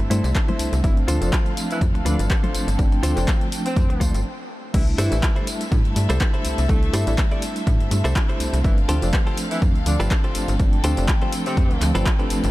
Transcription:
Already playing: C4 A4 E5
0.00 muted clean electric guitar stroke
0.10 G2 G3 A3 D4 E4 A4 C5, open hi-hat, tambourine, high conga, shaker
0.24 C2, closed hi-hat, tambourine
0.35 kick, clap, closed hi-hat, tambourine
0.48 E4 A4 C5, closed hi-hat, high conga, low conga
0.59 C2, open hi-hat, tambourine
0.73 C2, closed hi-hat, tambourine, shaker
0.83 G1 E3 F3 A3 C4 D4 E4 A4 F5, kick, closed hi-hat, tambourine
0.97 muted clean electric guitar stroke, closed hi-hat
1.08 D2 F3 A3 C4 D4 F4 A4 C5, open hi-hat, tambourine
1.21 F1 F3 A3 C4 D4, closed hi-hat, tambourine
1.33 kick, clap, closed hi-hat, tambourine
1.46 closed hi-hat
1.57 open hi-hat, tambourine
1.70 E3 E4, closed hi-hat, tambourine
1.81 F2 F3 A3 C4 D4, kick, closed hi-hat, tambourine
1.94 D2, muted clean electric guitar stroke, closed hi-hat
2.05 D2 D3 F3 A3 C4 D4 F4 A4 B4, open hi-hat, tambourine, high conga, shaker
2.19 G1, closed hi-hat, tambourine
2.30 kick, clap, closed hi-hat, tambourine
2.43 F4 A4 C5, closed hi-hat, high conga, low conga
2.54 G1, open hi-hat, tambourine, shaker
2.67 G1, closed hi-hat, tambourine
2.78 G1 F3 A3 C4 D4 G5, kick, closed hi-hat, tambourine
2.92 muted clean electric guitar stroke, closed hi-hat, shaker
3.03 D2 F3 A3 C4 D4 F4 A4 C5, open hi-hat, tambourine
3.16 F1 F3 A3 C4 D4, clap, closed hi-hat, tambourine
3.28 kick, clap, closed hi-hat, tambourine
3.41 closed hi-hat
3.52 open hi-hat, tambourine, shaker
3.66 C4, closed hi-hat, tambourine
3.76 F2 F3 A3 C4 D4, kick, closed hi-hat, tambourine
3.89 D2, muted clean electric guitar stroke, closed hi-hat, shaker
4.00 D2 F3 A3 C4 D4 F4 A4 C5, kick, open hi-hat, tambourine, high conga, shaker
4.14 G1, closed hi-hat, tambourine
4.74 C2 E3 G3 A3 C4 D4 E4 A4 E5, kick, closed hi-hat, crash, tambourine
4.88 closed hi-hat
4.98 G2 E3 G3 A3 D4 E4 G4 A4 C5, open hi-hat, tambourine
5.11 A1 G3 A3 D4 E4, closed hi-hat, tambourine
5.23 kick, clap, closed hi-hat, tambourine
5.36 E4 G4 A4 C5, closed hi-hat
5.47 open hi-hat, tambourine
5.61 muted clean electric guitar stroke, closed hi-hat, tambourine
5.71 A2 G3 A3 D4 E4, muted clean electric guitar stroke, kick, closed hi-hat, tambourine
5.85 G2, closed hi-hat
5.95 G2 G3 A3 D4 E4, open hi-hat, tambourine
6.09 C2 E4 G4 A4 C5, closed hi-hat, tambourine
6.20 kick, clap, closed hi-hat, tambourine
6.33 E4 G4 A4 C5, closed hi-hat
6.45 C2, open hi-hat, tambourine
6.58 C2, closed hi-hat, tambourine
6.68 C2 G3 A3 D4 E4 A4, kick, closed hi-hat, tambourine
6.83 closed hi-hat
6.93 G2 G3 A3 D4 E4 G4 A4 C5, open hi-hat, tambourine
7.06 A1 G3 A3 D4 E4, closed hi-hat, tambourine
7.18 kick, clap, closed hi-hat, tambourine
7.31 E4 G4 A4 D5, closed hi-hat
7.42 open hi-hat, tambourine
7.56 muted clean electric guitar stroke, closed hi-hat, tambourine
7.66 A2 G3 A3 D4 E4, muted clean electric guitar stroke, kick, closed hi-hat, tambourine
7.80 G2, closed hi-hat
7.91 G2 G3 A3 D4 E4, open hi-hat, tambourine
8.04 C2 E4 G4 A4 C5, closed hi-hat, tambourine
8.16 kick, clap, closed hi-hat, tambourine
8.28 E4 G4 A4 C5, closed hi-hat
8.40 C2, open hi-hat, tambourine
8.53 C2, closed hi-hat, tambourine
8.64 G1 E3 F3 A3 C4 D4 E4 A4 F5, kick, closed hi-hat, tambourine
8.78 closed hi-hat
8.89 D2 F3 A3 C4 D4 F4 G4 A4 C5, open hi-hat, tambourine
9.02 F1 F3 A3 C4 D4, closed hi-hat, tambourine
9.13 kick, clap, closed hi-hat, tambourine
9.27 F4 G4 A4 C5, closed hi-hat
9.37 open hi-hat, tambourine
9.51 E3 E4, muted clean electric guitar stroke, closed hi-hat, tambourine
9.62 F2 F3 A3 C4 D4, kick, closed hi-hat, tambourine
9.75 D2, closed hi-hat
9.86 D2 D3 F3 A3 C4 D4, open hi-hat, tambourine
10.00 G1 F4 G4 A4 B4, closed hi-hat, tambourine
10.11 kick, clap, closed hi-hat
10.24 F4 G4 A4 C5, closed hi-hat
10.35 G1, open hi-hat, tambourine
10.48 G1, closed hi-hat, tambourine
10.59 G1 F3 A3 C4 D4 G5, kick, closed hi-hat, tambourine
10.73 closed hi-hat
10.84 D2 F3 A3 C4 D4 F4 G4 A4 C5, open hi-hat, tambourine
10.97 F1 F3 A3 C4 D4, closed hi-hat, tambourine
11.08 kick, clap, closed hi-hat
11.22 F4 G4 A4 C5, closed hi-hat
11.33 open hi-hat, tambourine
11.46 C3 C4, muted clean electric guitar stroke, closed hi-hat, tambourine
11.57 F2 F3 A3 C4 D4, kick, closed hi-hat, tambourine
11.71 D2, closed hi-hat
11.81 D2 F3 A3 C4 F4, clap, open hi-hat, tambourine
11.94 G1 F3 A3 C4 D4 F4 G4 A4 B4, closed hi-hat, tambourine
12.06 kick, clap, closed hi-hat, tambourine
12.19 F3 A3 C4 D4 F4 G4 A4 B4, closed hi-hat
12.30 G1, open hi-hat, tambourine
12.44 G1, closed hi-hat, tambourine

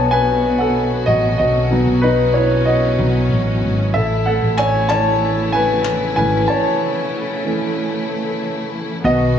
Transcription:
Already playing: B1 B2 F#3 B3 D#4 F#4 A4 B4 C#5 D#5 F#5 G#5 A5
0.11 B4 G#5
0.58 A4 F#5
1.06 A1 F#4 D#5
1.38 B1 C#4 F#4 D#5
1.71 F#3 B3 D#4
1.87 B1
2.02 D#4 B4
2.34 E4 C#5
2.65 F#4 D#5
2.98 B1 F#3 B3 D#4
3.31 A1
3.63 G#1
3.94 A1 C#3 E3 A3 E4 A4 E5
4.26 A4 F#5
4.42 A1
4.57 C#5 G#5, clap
4.89 E3 A3 C#4 C#5 A5, clap
5.52 B4 G#5
5.85 clap
6.16 G#1 E3 A3 C#4 B4 G#5
6.48 A3 C#5 A5
7.44 E3 A3 C#4
9.04 B1 B2 D#3 F#3 B3 F#4 D#5

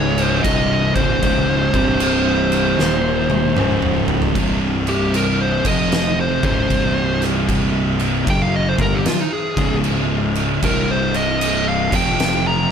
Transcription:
Already playing: C#1 C#2 G#2 C#3 C#5
0.18 crash
0.23 C5
0.43 C1 C2 G2 C3 D#5, kick, crash
0.95 C#1 C#2 G#2 C#3 C5, kick, crash
1.23 C#1 C#2 G#2 C#3, kick, crash
1.74 C1 C2 G2 C3, kick, crash
2.00 crash
2.52 crash
2.79 D#1 D#2 A#2 D#3, snare
3.30 high tom
3.57 C#1 C#2 G#2 C#3, mid tom
3.82 mid tom
4.08 floor tom
4.22 floor tom
4.35 C1 C2 G2 C3, kick, crash
4.87 G4, crash
5.14 A#4, crash
5.41 C5
5.65 F1 F2 C3 F3 D#5, kick, crash
5.92 snare, crash
6.20 C5
6.43 C#1 C#2 G#2 C#3 C5, kick, crash
6.70 C1 C2 G2 C3, kick, crash
7.22 snare, crash
7.49 kick, crash
7.99 crash
8.27 F#1 F#2 C#3 F#3 G5, kick, crash
8.42 F5
8.56 D#5
8.69 C5
8.78 G1 G2 D3 G3 A#4, kick, crash
8.95 G4
9.06 F4, snare, crash
9.21 D#4
9.33 G#4
9.57 C#1 C#2 G#2 C#3, kick, crash
9.84 crash
10.35 crash
10.63 C1 C2 G2 C3 A#4, kick, crash
10.91 C5
11.14 D#5, crash
11.41 crash
11.69 F5
11.92 F1 F2 C3 F3 G5, kick, crash
12.20 snare, crash
12.47 A#5

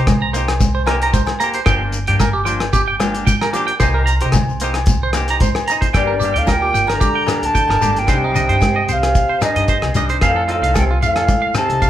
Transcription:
Already playing: C3 G4
0.00 D#4
0.07 kick, cross-stick, closed hi-hat, muted conga, high conga, low conga, low agogo, shekere
0.21 C2 A#5
0.33 A#3 D#4 C5, closed hi-hat, shekere
0.38 G4
0.48 cross-stick, closed hi-hat, low agogo
0.61 kick, closed hi-hat, muted conga, high conga, shekere
0.75 C5
0.86 A#3 D#4 A#4, cross-stick, closed hi-hat, low agogo
0.91 G4
1.01 G4 A#5, closed hi-hat, shekere
1.06 D#4
1.14 C5, kick, closed hi-hat, high conga, shekere
1.27 cross-stick, low agogo
1.40 A#3 G4 A#5, closed hi-hat, shekere
1.54 C5, closed hi-hat
1.66 G1 F3 A#3 D4 G4 G5, kick, cross-stick, closed hi-hat, muted conga, low agogo, shekere
1.83 A#3 D4
1.92 closed hi-hat, shekere
2.07 G2 A#3 D4 G4 G5, closed hi-hat
2.20 A#4, kick, cross-stick, closed hi-hat, muted conga, high conga, low agogo, shekere
2.33 G1 G4
2.45 F3 A#3 D4 G5, closed hi-hat, shekere
2.60 cross-stick, closed hi-hat, low agogo
2.73 G4, kick, closed hi-hat, muted conga, shekere
2.88 G5
3.00 F3 A#3 D4 G4, cross-stick, closed hi-hat, muted conga, high conga, low agogo, shekere
3.14 A#3 D4 G4, closed hi-hat, shekere
3.27 G5, kick, closed hi-hat, high conga, shekere
3.41 A#4, cross-stick, low agogo
3.53 F3 A#3 D4 G4, closed hi-hat, shekere
3.67 G5, closed hi-hat
3.80 C2 A#3 D#4 G4 C5, kick, cross-stick, closed hi-hat, muted conga, low agogo, shekere
3.94 G4 A#4
3.99 D#4
4.06 A#5, closed hi-hat, shekere
4.21 C3 G4 C5, closed hi-hat, shekere
4.25 D#4
4.32 kick, cross-stick, closed hi-hat, muted conga, high conga, low conga, low agogo, shekere
4.49 C2, shekere
4.60 A#3 D#4 C5, closed hi-hat, shekere
4.64 G4
4.74 cross-stick, closed hi-hat, low agogo, shekere
4.86 kick, closed hi-hat, muted conga, high conga, shekere
5.03 C5
5.13 A#3 D#4, cross-stick, closed hi-hat, muted conga, low agogo, shekere
5.17 G4
5.28 G4 A#5, closed hi-hat, shekere
5.32 D#4
5.40 C5, kick, closed hi-hat, high conga, shekere
5.55 cross-stick, low agogo, shekere
5.68 A#5, muted clean electric guitar stroke, closed hi-hat, shekere
5.72 D#4
5.81 C5, kick, closed hi-hat, shekere
5.93 G1 G2 G3 D4 D5 G5, kick, cross-stick, closed hi-hat, muted conga, low agogo, shekere
5.97 A#3 G4
6.07 A#4
6.20 G3 A#3 G4, closed hi-hat, shekere
6.25 D4 G4
6.34 D2 A2 G4 F5 G5, closed hi-hat
6.38 A#3 D4
6.47 A#4 G5, kick, cross-stick, closed hi-hat, high conga, low agogo, shekere
6.52 A#2
6.62 G4
6.74 G1 G5, closed hi-hat, muted conga, shekere
6.87 A#4 A#5, cross-stick, closed hi-hat, low agogo, shekere
6.92 D3
7.00 G4, kick, closed hi-hat, muted conga, high conga, shekere
7.15 G5
7.27 G3 A#3 D4 G4, cross-stick, closed hi-hat, muted conga, low agogo, shekere
7.42 D2 A#3 D4 G4 A5, closed hi-hat
7.46 D3
7.55 G5, kick, closed hi-hat, shekere
7.68 G1 A#4, cross-stick, low agogo
7.81 G1 G3 A#3 D4 G4, closed hi-hat, high conga, shekere
7.94 D4 G4, closed hi-hat
7.98 A#2 A#3 G5
8.07 C2 G3 D4 D#4 C5, kick, cross-stick, closed hi-hat, muted conga, low agogo, shekere
8.12 C3 G5
8.24 D#4
8.32 G3 D4 D#5, shekere
8.36 D#4, closed hi-hat, low conga
8.47 G2 D4 D#4 C5, closed hi-hat
8.61 kick, cross-stick, closed hi-hat, high conga, low agogo, shekere
8.76 D#5
8.88 C2 C3 C5 F5, closed hi-hat, muted conga, shekere
9.03 cross-stick, closed hi-hat, low agogo, shekere
9.15 kick, closed hi-hat, muted conga, shekere
9.29 C5
9.41 G3 D4 D#4 D#5, cross-stick, closed hi-hat, muted conga, low agogo, shekere
9.47 G2
9.54 G2 D#4 D#5, closed hi-hat
9.58 D4
9.68 C5, kick, closed hi-hat, shekere
9.82 C2, cross-stick, low agogo
9.94 C2 G3 D4 D#4 D#5, closed hi-hat, high conga, shekere
10.08 D4 D#4 C5, closed hi-hat
10.21 F2 C4 D#4 A4 F5, kick, cross-stick, closed hi-hat, muted conga, low agogo, shekere
10.27 A2 F5
10.36 A4
10.48 C4 D#4 F4 A4, closed hi-hat
10.53 A2 F5
10.62 C2 A4 F5, closed hi-hat
10.66 D#4
10.74 A4 G5, kick, cross-stick, closed hi-hat, high conga, low agogo, shekere
10.80 C3
10.91 F4
11.01 F2 A2 F5, closed hi-hat, muted conga, shekere
11.05 F5
11.16 A4, cross-stick, closed hi-hat, low agogo, shekere
11.28 muted clean electric guitar stroke, kick, closed hi-hat, muted conga, high conga, shekere
11.42 F5
11.54 C3 C4 D#4 A4 A5, cross-stick, closed hi-hat, muted conga, low agogo, shekere
11.69 C2 D#4 A4, closed hi-hat
11.82 F5, kick, closed hi-hat, shekere

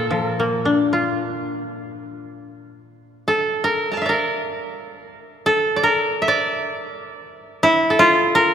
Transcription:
Already playing: A#2 F4 A4
0.10 F3
0.20 A#4
0.40 A#3
0.65 D4
0.93 F4
3.28 A4
3.64 A#4
3.92 A5 A#5
3.97 F5
4.02 E5
4.06 A#4 D5
5.46 A4
5.76 D5
5.83 A#4
6.22 E5
6.28 D5
7.63 E4
7.90 A4
7.99 F4
8.35 A#4

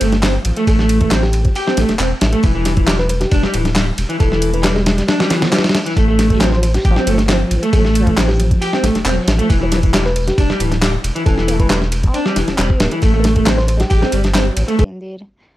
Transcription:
0.01 G1 A3, closed hi-hat, ride
0.12 snare, closed hi-hat
0.23 C4, snare, clap, closed hi-hat, open hi-hat
0.45 A1, closed hi-hat, ride
0.56 A3, closed hi-hat
0.67 A1 A3 A4, kick, closed hi-hat, ride
0.79 A3, snare
0.89 closed hi-hat, ride
1.01 A3, kick, closed hi-hat
1.11 C4, snare, clap, closed hi-hat, ride
1.23 G4, snare
1.33 closed hi-hat, ride
1.45 kick, closed hi-hat
1.55 G4, closed hi-hat, ride
1.67 C4, snare
1.77 A1 A3, snare, closed hi-hat, ride
1.89 E1, snare, closed hi-hat
1.99 E1 C4, clap, closed hi-hat, ride
2.21 A1, snare, closed hi-hat, ride
2.33 A3, closed hi-hat
2.43 E1 E3, kick, closed hi-hat, ride
2.55 E3
2.65 snare, closed hi-hat, ride
2.77 E3, kick, closed hi-hat
2.87 G3, snare, clap, closed hi-hat, ride
2.99 B4, snare
3.09 B4, closed hi-hat, ride
3.21 G4, snare, closed hi-hat
3.31 E1 D4, kick, closed hi-hat, ride
3.43 G3, snare
3.53 D1 E3, closed hi-hat, ride
3.65 snare, closed hi-hat
3.75 G3, snare, clap, closed hi-hat, open hi-hat
3.98 E1, closed hi-hat, ride
4.09 E3, closed hi-hat
4.20 E1 E3 A4, kick, closed hi-hat, ride
4.32 E3, snare
4.42 closed hi-hat, ride
4.54 E3 B4, closed hi-hat
4.64 G3 B4, snare, clap, closed hi-hat, ride
4.76 snare
4.86 snare, closed hi-hat, ride
4.98 snare, closed hi-hat
5.08 D4, snare, closed hi-hat, ride
5.20 G3, snare, ride
5.30 E3, snare, closed hi-hat, ride
5.42 snare, closed hi-hat, ride
5.52 G3, snare, clap, closed hi-hat, ride
5.58 snare, ride
5.64 snare, ride
5.69 snare, ride
5.75 snare, closed hi-hat, ride
5.86 E3, closed hi-hat
5.96 A1 A3, kick, closed hi-hat, ride
6.08 A3
6.19 snare, closed hi-hat, ride
6.30 A3, kick, closed hi-hat
6.41 C4, snare, clap, closed hi-hat, ride
6.52 C5, snare
6.63 C5, closed hi-hat, ride
6.74 G4, snare, closed hi-hat
6.85 A1 G4, kick, closed hi-hat, ride
6.96 C4, snare
7.07 G1 A3, closed hi-hat, ride
7.18 snare, closed hi-hat
7.29 C4, snare, clap, closed hi-hat, open hi-hat
7.51 A1, closed hi-hat, ride
7.63 A3, closed hi-hat
7.73 A1 A3 A4, kick, closed hi-hat, ride
7.85 A3, snare
7.95 closed hi-hat, ride
8.07 A3, kick, closed hi-hat
8.17 C4, snare, clap, closed hi-hat, ride
8.28 G4, snare
8.40 closed hi-hat, ride
8.51 kick, closed hi-hat
8.61 G4, closed hi-hat, ride
8.73 C4, snare
8.83 A1 A3, snare, closed hi-hat, ride
8.94 E1, snare, closed hi-hat
9.05 E1 C4, clap, closed hi-hat, ride
9.27 A1, snare, closed hi-hat, ride
9.39 A3, closed hi-hat
9.49 E1 E3, kick, closed hi-hat, ride
9.61 E3
9.72 snare, closed hi-hat, ride
9.83 E3, kick, closed hi-hat
9.93 G3, snare, clap, closed hi-hat, ride
10.06 B4, snare
10.16 closed hi-hat, ride
10.28 G4, snare, closed hi-hat
10.38 E1 D4, kick, closed hi-hat, ride
10.50 G3, snare
10.60 D1 E3, closed hi-hat, ride
10.72 snare, closed hi-hat
10.82 G3, snare, clap, closed hi-hat, open hi-hat
11.04 E1, closed hi-hat, ride
11.15 E3, closed hi-hat
11.26 E1 E3 A4, kick, closed hi-hat, ride
11.38 E3, snare
11.48 closed hi-hat, ride
11.60 E3 B4, kick, closed hi-hat
11.70 G3 B4, snare, clap, closed hi-hat, ride
11.82 snare
11.92 closed hi-hat, ride
12.04 kick, closed hi-hat
12.14 D4, closed hi-hat, ride
12.26 G3, snare
12.36 E1 E3, snare, closed hi-hat, ride
12.48 E1, snare, closed hi-hat
12.58 E1 G3, snare, clap, closed hi-hat, ride
12.70 kick
12.80 D1, snare, closed hi-hat, ride
12.91 E3, closed hi-hat
13.02 A1 A3, kick, closed hi-hat, ride
13.14 A3
13.24 snare, closed hi-hat, ride
13.35 A3, kick, closed hi-hat
13.46 C4, snare, clap, closed hi-hat, ride
13.58 C5, snare
13.68 C5, closed hi-hat, ride
13.80 G4, snare, closed hi-hat
13.90 A1 G4, kick, closed hi-hat, ride
14.02 C4, snare
14.12 G1 G3, closed hi-hat, ride
14.24 snare, closed hi-hat
14.34 C4, snare, clap, closed hi-hat, open hi-hat
14.57 A1, closed hi-hat, ride
14.68 A3, closed hi-hat
14.79 A1 A3 A4, kick, closed hi-hat, ride

